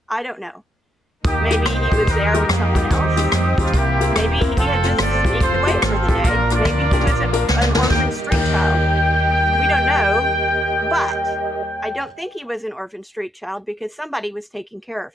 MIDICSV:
0, 0, Header, 1, 7, 480
1, 0, Start_track
1, 0, Key_signature, -3, "major"
1, 0, Tempo, 415800
1, 1437, Time_signature, 4, 2, 24, 8
1, 15216, End_track
2, 0, Start_track
2, 0, Title_t, "Tonewheel organ"
2, 0, Program_c, 0, 16
2, 1437, Note_on_c, 0, 75, 50
2, 1443, Note_on_c, 0, 79, 50
2, 1443, Note_on_c, 0, 87, 62
2, 1447, Note_on_c, 0, 70, 55
2, 3340, Note_off_c, 0, 70, 0
2, 3358, Note_on_c, 0, 72, 62
2, 4286, Note_off_c, 0, 75, 0
2, 4289, Note_off_c, 0, 87, 0
2, 4305, Note_on_c, 0, 76, 55
2, 4307, Note_off_c, 0, 72, 0
2, 4307, Note_on_c, 0, 84, 62
2, 4314, Note_on_c, 0, 70, 54
2, 5240, Note_off_c, 0, 79, 0
2, 5260, Note_on_c, 0, 77, 48
2, 5261, Note_off_c, 0, 76, 0
2, 5263, Note_on_c, 0, 69, 61
2, 5266, Note_off_c, 0, 70, 0
2, 5271, Note_on_c, 0, 72, 53
2, 7167, Note_off_c, 0, 84, 0
2, 7174, Note_off_c, 0, 69, 0
2, 7178, Note_off_c, 0, 72, 0
2, 7192, Note_on_c, 0, 86, 64
2, 7198, Note_on_c, 0, 70, 56
2, 7199, Note_on_c, 0, 74, 54
2, 9078, Note_off_c, 0, 77, 0
2, 9101, Note_off_c, 0, 86, 0
2, 9105, Note_off_c, 0, 70, 0
2, 9105, Note_off_c, 0, 74, 0
2, 9130, Note_on_c, 0, 70, 47
2, 9131, Note_on_c, 0, 67, 59
2, 9136, Note_on_c, 0, 75, 61
2, 13419, Note_off_c, 0, 70, 0
2, 13420, Note_off_c, 0, 67, 0
2, 13425, Note_off_c, 0, 75, 0
2, 15216, End_track
3, 0, Start_track
3, 0, Title_t, "Horn section"
3, 0, Program_c, 1, 61
3, 1454, Note_on_c, 1, 58, 49
3, 1459, Note_on_c, 1, 63, 51
3, 1461, Note_on_c, 1, 67, 68
3, 1896, Note_off_c, 1, 67, 0
3, 1929, Note_off_c, 1, 63, 0
3, 1934, Note_on_c, 1, 67, 64
3, 1940, Note_on_c, 1, 72, 87
3, 1943, Note_on_c, 1, 63, 62
3, 2358, Note_off_c, 1, 58, 0
3, 2393, Note_off_c, 1, 67, 0
3, 2395, Note_off_c, 1, 63, 0
3, 2407, Note_off_c, 1, 72, 0
3, 2407, Note_on_c, 1, 67, 60
3, 2408, Note_on_c, 1, 63, 53
3, 2422, Note_on_c, 1, 70, 82
3, 2877, Note_off_c, 1, 63, 0
3, 2879, Note_off_c, 1, 67, 0
3, 2886, Note_on_c, 1, 58, 61
3, 2888, Note_off_c, 1, 70, 0
3, 2891, Note_on_c, 1, 63, 52
3, 2892, Note_on_c, 1, 67, 75
3, 3327, Note_off_c, 1, 58, 0
3, 3330, Note_off_c, 1, 63, 0
3, 3363, Note_off_c, 1, 67, 0
3, 3370, Note_on_c, 1, 60, 55
3, 3370, Note_on_c, 1, 63, 59
3, 3388, Note_on_c, 1, 67, 75
3, 4106, Note_off_c, 1, 67, 0
3, 4163, Note_on_c, 1, 65, 80
3, 4276, Note_off_c, 1, 60, 0
3, 4276, Note_off_c, 1, 63, 0
3, 4328, Note_off_c, 1, 65, 0
3, 4334, Note_on_c, 1, 58, 56
3, 4336, Note_on_c, 1, 64, 58
3, 4342, Note_on_c, 1, 67, 85
3, 5110, Note_off_c, 1, 67, 0
3, 5239, Note_off_c, 1, 58, 0
3, 5240, Note_off_c, 1, 64, 0
3, 5283, Note_on_c, 1, 60, 65
3, 5285, Note_on_c, 1, 65, 55
3, 5297, Note_on_c, 1, 69, 81
3, 5734, Note_off_c, 1, 69, 0
3, 5752, Note_off_c, 1, 65, 0
3, 5764, Note_on_c, 1, 69, 70
3, 5766, Note_on_c, 1, 65, 70
3, 5775, Note_on_c, 1, 74, 93
3, 6195, Note_off_c, 1, 60, 0
3, 6234, Note_off_c, 1, 65, 0
3, 6235, Note_off_c, 1, 69, 0
3, 6247, Note_off_c, 1, 74, 0
3, 6248, Note_on_c, 1, 65, 65
3, 6249, Note_on_c, 1, 69, 66
3, 6265, Note_on_c, 1, 72, 94
3, 6700, Note_off_c, 1, 72, 0
3, 6714, Note_off_c, 1, 65, 0
3, 6721, Note_off_c, 1, 69, 0
3, 6728, Note_on_c, 1, 65, 60
3, 6732, Note_on_c, 1, 60, 56
3, 6735, Note_on_c, 1, 69, 77
3, 7171, Note_off_c, 1, 65, 0
3, 7174, Note_off_c, 1, 60, 0
3, 7208, Note_off_c, 1, 69, 0
3, 7216, Note_on_c, 1, 62, 59
3, 7221, Note_on_c, 1, 65, 59
3, 7228, Note_on_c, 1, 70, 87
3, 7501, Note_off_c, 1, 65, 0
3, 7505, Note_off_c, 1, 70, 0
3, 7514, Note_on_c, 1, 65, 61
3, 7519, Note_on_c, 1, 70, 64
3, 7528, Note_on_c, 1, 74, 90
3, 8124, Note_off_c, 1, 62, 0
3, 8424, Note_off_c, 1, 65, 0
3, 8427, Note_off_c, 1, 70, 0
3, 8477, Note_off_c, 1, 74, 0
3, 9118, Note_on_c, 1, 79, 69
3, 9290, Note_off_c, 1, 79, 0
3, 9602, Note_on_c, 1, 79, 85
3, 13841, Note_off_c, 1, 79, 0
3, 15216, End_track
4, 0, Start_track
4, 0, Title_t, "Grand piano"
4, 0, Program_c, 2, 0
4, 1436, Note_on_c, 2, 51, 51
4, 1734, Note_on_c, 2, 58, 52
4, 1735, Note_on_c, 2, 55, 53
4, 1739, Note_on_c, 2, 63, 53
4, 1740, Note_on_c, 2, 67, 64
4, 1859, Note_off_c, 2, 58, 0
4, 1860, Note_off_c, 2, 55, 0
4, 1861, Note_off_c, 2, 63, 0
4, 1862, Note_off_c, 2, 67, 0
4, 2170, Note_off_c, 2, 51, 0
4, 2216, Note_on_c, 2, 55, 65
4, 2216, Note_on_c, 2, 58, 57
4, 2222, Note_on_c, 2, 67, 70
4, 2223, Note_on_c, 2, 63, 57
4, 2339, Note_off_c, 2, 58, 0
4, 2340, Note_off_c, 2, 55, 0
4, 2343, Note_off_c, 2, 63, 0
4, 2343, Note_off_c, 2, 67, 0
4, 2697, Note_on_c, 2, 55, 64
4, 2699, Note_on_c, 2, 58, 61
4, 2700, Note_on_c, 2, 63, 56
4, 2702, Note_on_c, 2, 67, 69
4, 2820, Note_off_c, 2, 55, 0
4, 2821, Note_off_c, 2, 58, 0
4, 2821, Note_off_c, 2, 63, 0
4, 2823, Note_off_c, 2, 67, 0
4, 3171, Note_on_c, 2, 55, 74
4, 3172, Note_on_c, 2, 58, 58
4, 3174, Note_on_c, 2, 63, 63
4, 3175, Note_on_c, 2, 67, 75
4, 3297, Note_off_c, 2, 55, 0
4, 3297, Note_off_c, 2, 58, 0
4, 3298, Note_off_c, 2, 63, 0
4, 3299, Note_off_c, 2, 67, 0
4, 3351, Note_on_c, 2, 51, 53
4, 3648, Note_on_c, 2, 55, 55
4, 3651, Note_on_c, 2, 60, 56
4, 3654, Note_on_c, 2, 63, 56
4, 3654, Note_on_c, 2, 67, 67
4, 3775, Note_off_c, 2, 55, 0
4, 3777, Note_off_c, 2, 60, 0
4, 3778, Note_off_c, 2, 63, 0
4, 3778, Note_off_c, 2, 67, 0
4, 4088, Note_off_c, 2, 51, 0
4, 4132, Note_on_c, 2, 55, 64
4, 4135, Note_on_c, 2, 63, 63
4, 4136, Note_on_c, 2, 60, 56
4, 4137, Note_on_c, 2, 67, 75
4, 4257, Note_off_c, 2, 55, 0
4, 4259, Note_off_c, 2, 60, 0
4, 4259, Note_off_c, 2, 63, 0
4, 4260, Note_off_c, 2, 67, 0
4, 4314, Note_on_c, 2, 48, 54
4, 4618, Note_on_c, 2, 60, 61
4, 4619, Note_on_c, 2, 58, 62
4, 4619, Note_on_c, 2, 64, 59
4, 4622, Note_on_c, 2, 67, 69
4, 4740, Note_off_c, 2, 60, 0
4, 4741, Note_off_c, 2, 58, 0
4, 4741, Note_off_c, 2, 64, 0
4, 4743, Note_off_c, 2, 67, 0
4, 5050, Note_off_c, 2, 48, 0
4, 5088, Note_on_c, 2, 58, 84
4, 5091, Note_on_c, 2, 70, 87
4, 5093, Note_on_c, 2, 60, 74
4, 5093, Note_on_c, 2, 64, 72
4, 5216, Note_off_c, 2, 58, 0
4, 5217, Note_off_c, 2, 70, 0
4, 5218, Note_off_c, 2, 60, 0
4, 5218, Note_off_c, 2, 64, 0
4, 5573, Note_on_c, 2, 57, 58
4, 5574, Note_on_c, 2, 65, 52
4, 5576, Note_on_c, 2, 60, 58
4, 5576, Note_on_c, 2, 69, 59
4, 5699, Note_off_c, 2, 57, 0
4, 5699, Note_off_c, 2, 65, 0
4, 5700, Note_off_c, 2, 60, 0
4, 5700, Note_off_c, 2, 69, 0
4, 6054, Note_on_c, 2, 57, 65
4, 6057, Note_on_c, 2, 60, 60
4, 6057, Note_on_c, 2, 65, 61
4, 6057, Note_on_c, 2, 67, 72
4, 6180, Note_off_c, 2, 57, 0
4, 6181, Note_off_c, 2, 60, 0
4, 6181, Note_off_c, 2, 65, 0
4, 6181, Note_off_c, 2, 67, 0
4, 6538, Note_on_c, 2, 57, 66
4, 6543, Note_on_c, 2, 60, 62
4, 6543, Note_on_c, 2, 65, 59
4, 6546, Note_on_c, 2, 67, 76
4, 6662, Note_off_c, 2, 57, 0
4, 6665, Note_off_c, 2, 60, 0
4, 6665, Note_off_c, 2, 65, 0
4, 6666, Note_off_c, 2, 67, 0
4, 7020, Note_on_c, 2, 57, 70
4, 7021, Note_on_c, 2, 60, 59
4, 7023, Note_on_c, 2, 65, 60
4, 7026, Note_on_c, 2, 67, 73
4, 7144, Note_off_c, 2, 57, 0
4, 7145, Note_off_c, 2, 60, 0
4, 7146, Note_off_c, 2, 65, 0
4, 7147, Note_off_c, 2, 67, 0
4, 7210, Note_on_c, 2, 46, 53
4, 7518, Note_on_c, 2, 62, 52
4, 7519, Note_on_c, 2, 58, 58
4, 7522, Note_on_c, 2, 70, 56
4, 7523, Note_on_c, 2, 65, 53
4, 7634, Note_off_c, 2, 58, 0
4, 7634, Note_off_c, 2, 62, 0
4, 7635, Note_off_c, 2, 70, 0
4, 7636, Note_off_c, 2, 65, 0
4, 7942, Note_off_c, 2, 46, 0
4, 7991, Note_on_c, 2, 58, 68
4, 7993, Note_on_c, 2, 62, 57
4, 7994, Note_on_c, 2, 67, 67
4, 7995, Note_on_c, 2, 65, 57
4, 8111, Note_off_c, 2, 58, 0
4, 8112, Note_off_c, 2, 62, 0
4, 8112, Note_off_c, 2, 67, 0
4, 8113, Note_off_c, 2, 65, 0
4, 8461, Note_on_c, 2, 58, 72
4, 8463, Note_on_c, 2, 70, 92
4, 8464, Note_on_c, 2, 62, 65
4, 8464, Note_on_c, 2, 65, 69
4, 8587, Note_off_c, 2, 58, 0
4, 8587, Note_off_c, 2, 70, 0
4, 8588, Note_off_c, 2, 62, 0
4, 8588, Note_off_c, 2, 65, 0
4, 8945, Note_on_c, 2, 58, 80
4, 8948, Note_on_c, 2, 62, 72
4, 8948, Note_on_c, 2, 65, 78
4, 8949, Note_on_c, 2, 70, 82
4, 9069, Note_off_c, 2, 58, 0
4, 9070, Note_off_c, 2, 62, 0
4, 9070, Note_off_c, 2, 65, 0
4, 9071, Note_off_c, 2, 70, 0
4, 9100, Note_on_c, 2, 58, 70
4, 9113, Note_on_c, 2, 63, 58
4, 9123, Note_on_c, 2, 39, 56
4, 9131, Note_on_c, 2, 67, 59
4, 9147, Note_on_c, 2, 70, 73
4, 9280, Note_off_c, 2, 58, 0
4, 9287, Note_off_c, 2, 63, 0
4, 9292, Note_off_c, 2, 39, 0
4, 9296, Note_off_c, 2, 67, 0
4, 9305, Note_off_c, 2, 70, 0
4, 9590, Note_on_c, 2, 58, 73
4, 9607, Note_on_c, 2, 63, 66
4, 9614, Note_on_c, 2, 39, 70
4, 9623, Note_on_c, 2, 67, 60
4, 9640, Note_on_c, 2, 70, 83
4, 13878, Note_off_c, 2, 58, 0
4, 13896, Note_off_c, 2, 63, 0
4, 13903, Note_off_c, 2, 39, 0
4, 13912, Note_off_c, 2, 67, 0
4, 13929, Note_off_c, 2, 70, 0
4, 15216, End_track
5, 0, Start_track
5, 0, Title_t, "String section"
5, 0, Program_c, 3, 48
5, 1436, Note_on_c, 3, 63, 74
5, 1441, Note_on_c, 3, 55, 61
5, 1444, Note_on_c, 3, 58, 67
5, 1448, Note_on_c, 3, 51, 69
5, 3339, Note_off_c, 3, 58, 0
5, 3363, Note_on_c, 3, 60, 61
5, 4285, Note_off_c, 3, 63, 0
5, 4291, Note_off_c, 3, 51, 0
5, 4302, Note_off_c, 3, 60, 0
5, 4311, Note_on_c, 3, 64, 70
5, 4316, Note_on_c, 3, 60, 54
5, 4317, Note_on_c, 3, 58, 54
5, 5239, Note_off_c, 3, 55, 0
5, 5260, Note_off_c, 3, 60, 0
5, 5264, Note_off_c, 3, 64, 0
5, 5267, Note_off_c, 3, 58, 0
5, 5271, Note_on_c, 3, 53, 75
5, 5273, Note_on_c, 3, 57, 66
5, 5274, Note_on_c, 3, 60, 65
5, 5275, Note_on_c, 3, 65, 80
5, 7179, Note_off_c, 3, 57, 0
5, 7180, Note_off_c, 3, 60, 0
5, 7181, Note_off_c, 3, 65, 0
5, 7195, Note_on_c, 3, 65, 80
5, 7196, Note_on_c, 3, 58, 60
5, 7196, Note_on_c, 3, 62, 70
5, 9084, Note_off_c, 3, 53, 0
5, 9103, Note_off_c, 3, 58, 0
5, 9103, Note_off_c, 3, 65, 0
5, 9104, Note_off_c, 3, 62, 0
5, 9127, Note_on_c, 3, 58, 62
5, 9128, Note_on_c, 3, 67, 80
5, 9132, Note_on_c, 3, 55, 72
5, 9135, Note_on_c, 3, 63, 66
5, 13416, Note_off_c, 3, 58, 0
5, 13417, Note_off_c, 3, 67, 0
5, 13421, Note_off_c, 3, 55, 0
5, 13423, Note_off_c, 3, 63, 0
5, 15216, End_track
6, 0, Start_track
6, 0, Title_t, "Fingered electric bass"
6, 0, Program_c, 4, 33
6, 1441, Note_on_c, 4, 39, 100
6, 1917, Note_off_c, 4, 39, 0
6, 1917, Note_on_c, 4, 36, 70
6, 2172, Note_off_c, 4, 36, 0
6, 2209, Note_on_c, 4, 34, 85
6, 2364, Note_off_c, 4, 34, 0
6, 2396, Note_on_c, 4, 39, 74
6, 2803, Note_off_c, 4, 39, 0
6, 2871, Note_on_c, 4, 41, 70
6, 3281, Note_off_c, 4, 41, 0
6, 3357, Note_on_c, 4, 39, 83
6, 3764, Note_off_c, 4, 39, 0
6, 3835, Note_on_c, 4, 41, 79
6, 4091, Note_off_c, 4, 41, 0
6, 4314, Note_on_c, 4, 36, 82
6, 4723, Note_off_c, 4, 36, 0
6, 4791, Note_on_c, 4, 27, 81
6, 5049, Note_off_c, 4, 27, 0
6, 5097, Note_on_c, 4, 28, 72
6, 5249, Note_off_c, 4, 28, 0
6, 5277, Note_on_c, 4, 29, 101
6, 5685, Note_off_c, 4, 29, 0
6, 5758, Note_on_c, 4, 31, 79
6, 6014, Note_off_c, 4, 31, 0
6, 6054, Note_on_c, 4, 33, 85
6, 6208, Note_off_c, 4, 33, 0
6, 6240, Note_on_c, 4, 29, 78
6, 6648, Note_off_c, 4, 29, 0
6, 6722, Note_on_c, 4, 32, 89
6, 6977, Note_off_c, 4, 32, 0
6, 7024, Note_on_c, 4, 33, 84
6, 7175, Note_off_c, 4, 33, 0
6, 7208, Note_on_c, 4, 34, 86
6, 7614, Note_off_c, 4, 34, 0
6, 7680, Note_on_c, 4, 38, 72
6, 7937, Note_off_c, 4, 38, 0
6, 7980, Note_on_c, 4, 36, 79
6, 8164, Note_off_c, 4, 36, 0
6, 8164, Note_on_c, 4, 34, 82
6, 8572, Note_off_c, 4, 34, 0
6, 8646, Note_on_c, 4, 37, 76
6, 8901, Note_off_c, 4, 37, 0
6, 8954, Note_on_c, 4, 38, 74
6, 9103, Note_off_c, 4, 38, 0
6, 9125, Note_on_c, 4, 39, 83
6, 9293, Note_off_c, 4, 39, 0
6, 9602, Note_on_c, 4, 39, 79
6, 13890, Note_off_c, 4, 39, 0
6, 15216, End_track
7, 0, Start_track
7, 0, Title_t, "Drums"
7, 1435, Note_on_c, 9, 42, 62
7, 1438, Note_on_c, 9, 36, 95
7, 1551, Note_off_c, 9, 42, 0
7, 1553, Note_off_c, 9, 36, 0
7, 1736, Note_on_c, 9, 42, 61
7, 1743, Note_on_c, 9, 37, 33
7, 1851, Note_off_c, 9, 42, 0
7, 1859, Note_off_c, 9, 37, 0
7, 1913, Note_on_c, 9, 37, 99
7, 1919, Note_on_c, 9, 42, 86
7, 2029, Note_off_c, 9, 37, 0
7, 2035, Note_off_c, 9, 42, 0
7, 2212, Note_on_c, 9, 36, 78
7, 2224, Note_on_c, 9, 42, 61
7, 2328, Note_off_c, 9, 36, 0
7, 2340, Note_off_c, 9, 42, 0
7, 2394, Note_on_c, 9, 36, 106
7, 2396, Note_on_c, 9, 42, 76
7, 2510, Note_off_c, 9, 36, 0
7, 2511, Note_off_c, 9, 42, 0
7, 2702, Note_on_c, 9, 42, 66
7, 2817, Note_off_c, 9, 42, 0
7, 2876, Note_on_c, 9, 42, 85
7, 2878, Note_on_c, 9, 37, 94
7, 2991, Note_off_c, 9, 42, 0
7, 2994, Note_off_c, 9, 37, 0
7, 3176, Note_on_c, 9, 36, 80
7, 3179, Note_on_c, 9, 42, 65
7, 3292, Note_off_c, 9, 36, 0
7, 3294, Note_off_c, 9, 42, 0
7, 3356, Note_on_c, 9, 36, 97
7, 3356, Note_on_c, 9, 42, 63
7, 3471, Note_off_c, 9, 36, 0
7, 3471, Note_off_c, 9, 42, 0
7, 3658, Note_on_c, 9, 42, 69
7, 3665, Note_on_c, 9, 37, 29
7, 3773, Note_off_c, 9, 42, 0
7, 3781, Note_off_c, 9, 37, 0
7, 3832, Note_on_c, 9, 37, 97
7, 3838, Note_on_c, 9, 42, 85
7, 3947, Note_off_c, 9, 37, 0
7, 3953, Note_off_c, 9, 42, 0
7, 4130, Note_on_c, 9, 36, 78
7, 4142, Note_on_c, 9, 42, 65
7, 4227, Note_on_c, 9, 37, 30
7, 4245, Note_off_c, 9, 36, 0
7, 4257, Note_off_c, 9, 42, 0
7, 4312, Note_on_c, 9, 36, 100
7, 4313, Note_on_c, 9, 42, 70
7, 4343, Note_off_c, 9, 37, 0
7, 4428, Note_off_c, 9, 36, 0
7, 4429, Note_off_c, 9, 42, 0
7, 4625, Note_on_c, 9, 42, 65
7, 4741, Note_off_c, 9, 42, 0
7, 4797, Note_on_c, 9, 42, 87
7, 4799, Note_on_c, 9, 37, 91
7, 4912, Note_off_c, 9, 42, 0
7, 4915, Note_off_c, 9, 37, 0
7, 5097, Note_on_c, 9, 36, 84
7, 5098, Note_on_c, 9, 42, 62
7, 5212, Note_off_c, 9, 36, 0
7, 5213, Note_off_c, 9, 42, 0
7, 5277, Note_on_c, 9, 36, 86
7, 5278, Note_on_c, 9, 42, 64
7, 5392, Note_off_c, 9, 36, 0
7, 5394, Note_off_c, 9, 42, 0
7, 5579, Note_on_c, 9, 42, 67
7, 5587, Note_on_c, 9, 37, 31
7, 5695, Note_off_c, 9, 42, 0
7, 5703, Note_off_c, 9, 37, 0
7, 5755, Note_on_c, 9, 37, 95
7, 5762, Note_on_c, 9, 42, 78
7, 5871, Note_off_c, 9, 37, 0
7, 5877, Note_off_c, 9, 42, 0
7, 6056, Note_on_c, 9, 36, 75
7, 6066, Note_on_c, 9, 42, 62
7, 6171, Note_off_c, 9, 36, 0
7, 6182, Note_off_c, 9, 42, 0
7, 6239, Note_on_c, 9, 36, 99
7, 6241, Note_on_c, 9, 42, 77
7, 6355, Note_off_c, 9, 36, 0
7, 6357, Note_off_c, 9, 42, 0
7, 6549, Note_on_c, 9, 42, 62
7, 6664, Note_off_c, 9, 42, 0
7, 6718, Note_on_c, 9, 42, 92
7, 6721, Note_on_c, 9, 37, 99
7, 6834, Note_off_c, 9, 42, 0
7, 6836, Note_off_c, 9, 37, 0
7, 7025, Note_on_c, 9, 36, 83
7, 7027, Note_on_c, 9, 42, 64
7, 7140, Note_off_c, 9, 36, 0
7, 7142, Note_off_c, 9, 42, 0
7, 7206, Note_on_c, 9, 36, 92
7, 7208, Note_on_c, 9, 42, 74
7, 7321, Note_off_c, 9, 36, 0
7, 7323, Note_off_c, 9, 42, 0
7, 7504, Note_on_c, 9, 42, 64
7, 7512, Note_on_c, 9, 37, 31
7, 7620, Note_off_c, 9, 42, 0
7, 7627, Note_off_c, 9, 37, 0
7, 7680, Note_on_c, 9, 36, 78
7, 7680, Note_on_c, 9, 37, 99
7, 7686, Note_on_c, 9, 42, 80
7, 7795, Note_off_c, 9, 36, 0
7, 7795, Note_off_c, 9, 37, 0
7, 7801, Note_off_c, 9, 42, 0
7, 7981, Note_on_c, 9, 36, 88
7, 7992, Note_on_c, 9, 42, 59
7, 8079, Note_on_c, 9, 37, 25
7, 8097, Note_off_c, 9, 36, 0
7, 8108, Note_off_c, 9, 42, 0
7, 8162, Note_on_c, 9, 42, 72
7, 8163, Note_on_c, 9, 36, 99
7, 8195, Note_off_c, 9, 37, 0
7, 8277, Note_off_c, 9, 42, 0
7, 8278, Note_off_c, 9, 36, 0
7, 8465, Note_on_c, 9, 42, 66
7, 8581, Note_off_c, 9, 42, 0
7, 8640, Note_on_c, 9, 38, 50
7, 8755, Note_off_c, 9, 38, 0
7, 8787, Note_on_c, 9, 38, 55
7, 8902, Note_off_c, 9, 38, 0
7, 8942, Note_on_c, 9, 38, 68
7, 9031, Note_off_c, 9, 38, 0
7, 9031, Note_on_c, 9, 38, 71
7, 9118, Note_off_c, 9, 38, 0
7, 9118, Note_on_c, 9, 38, 67
7, 9123, Note_on_c, 9, 36, 88
7, 9233, Note_off_c, 9, 38, 0
7, 9239, Note_off_c, 9, 36, 0
7, 9598, Note_on_c, 9, 49, 77
7, 9604, Note_on_c, 9, 36, 92
7, 9713, Note_off_c, 9, 49, 0
7, 9720, Note_off_c, 9, 36, 0
7, 15216, End_track
0, 0, End_of_file